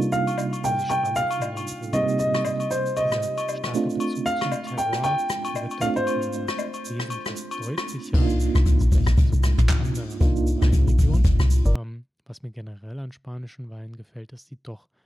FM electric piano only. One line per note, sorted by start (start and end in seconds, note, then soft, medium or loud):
0.00 1.89 C3 medium
0.00 1.89 G3 medium
0.00 1.90 A#3 medium
0.00 1.90 D4 medium
0.00 1.90 D#4 medium
0.00 1.90 F4 medium
1.93 3.71 C3 medium
1.93 3.71 G3 medium
1.93 3.71 A#3 medium
1.93 3.71 C4 medium
1.93 3.71 D#4 medium
1.93 3.72 G4 medium
3.74 5.77 A3 medium
3.74 5.77 C4 medium
3.74 5.78 D4 medium
3.74 5.78 F4 medium
5.81 7.84 A3 medium
5.81 7.84 C4 medium
5.81 7.85 D4 medium
5.81 7.85 F4 medium
8.14 10.17 A#3 medium
8.14 10.17 D4 medium
8.14 10.17 D#4 medium
8.14 8.22 E4 medium
8.22 10.21 F4 medium
10.20 11.76 A#3 medium
10.20 11.76 D4 medium
10.20 11.76 D#4 medium
10.20 11.76 F4 medium
11.66 11.76 A#4 medium
11.66 11.76 D5 medium